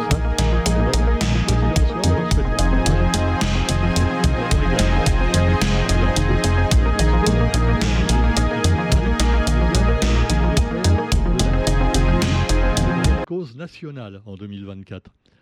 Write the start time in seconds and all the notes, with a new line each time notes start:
Already playing: A#3 D#4 G#4
0.11 A#1 D#4, kick, closed hi-hat
0.25 A#3
0.38 A#1 D#3, snare, closed hi-hat
0.52 F3
0.66 A#1 G#3, closed hi-hat
0.80 A#3
0.94 A#1 D#4, closed hi-hat
1.07 A#3
1.21 A#1 D#3, snare, closed hi-hat
1.35 F3
1.48 A#1 G#3, closed hi-hat
1.62 A#3
1.76 A#1 D#4, kick, closed hi-hat
1.90 A#3
2.03 F2 D#3, closed hi-hat
2.17 F3
2.31 F1 F3 G#3 C4, kick, closed hi-hat
2.45 C4
2.59 F1 D#4, closed hi-hat
2.72 C4
2.86 F1 D#3, closed hi-hat
3.00 F3
3.14 F1 G#3, closed hi-hat
3.28 C4
3.41 F1 D#4, snare, closed hi-hat
3.55 C4
3.69 F1 D#3, closed hi-hat
3.83 F3
3.96 F1 G#3, closed hi-hat
4.10 C4
4.24 C2 D#4, kick, closed hi-hat
4.38 C4
4.51 F1 D#3, kick, closed hi-hat
4.65 F3
4.79 F1 G#3, snare, closed hi-hat
4.93 C4
5.06 F1 D#4, kick, closed hi-hat
5.21 C4
5.34 F1 D#3, closed hi-hat
5.48 F3
5.61 F1 G#3, snare, closed hi-hat
5.76 C4
5.89 F1 D#4, closed hi-hat
6.03 C4
6.16 F1 D#3, closed hi-hat
6.30 F3
6.44 F1 G#3, closed hi-hat
6.58 C4
6.71 A#1 A#3 D#4, kick, closed hi-hat
6.86 A#3
6.99 A#1 D#3, closed hi-hat
7.13 F3
7.26 A#1 G#3, closed hi-hat
7.41 A#3
7.54 A#1 D#4, closed hi-hat
7.68 A#3
7.81 A#1 D#3, snare, closed hi-hat
7.96 F3
8.09 A#1 G#3, closed hi-hat
8.23 A#3
8.37 A#1 D#4, closed hi-hat
8.51 A#3
8.64 F2 D#3, closed hi-hat
8.78 F3
8.92 A#1 G#3, kick, closed hi-hat
9.06 A#3
9.19 A#1 D#4, snare, closed hi-hat
9.34 A#3
9.47 A#1 D#3, closed hi-hat
9.61 F3
9.74 A#1 G#3, closed hi-hat
9.89 A#3
10.02 A#1 D#4, snare, closed hi-hat
10.16 A#3
10.30 A#1 D#3, closed hi-hat
10.43 F3
10.57 A#1 G#3, kick, closed hi-hat
10.71 A#3
10.84 F2 D#4, closed hi-hat
10.98 A#3
11.12 F1 D#3 F3 C4 D#4 G#4, kick, closed hi-hat
11.26 F3
11.39 F1 G#3, closed hi-hat
11.53 C4
11.67 F1 D#4, closed hi-hat
11.81 C4
11.94 F1 D#3, closed hi-hat
12.08 F3
12.22 F1 G#3, snare, closed hi-hat
12.36 C4
12.49 F1 D#4, closed hi-hat
12.63 C4
12.77 F1 D#3, closed hi-hat
12.91 F3
13.04 C2 G#3, kick, closed hi-hat
13.18 C4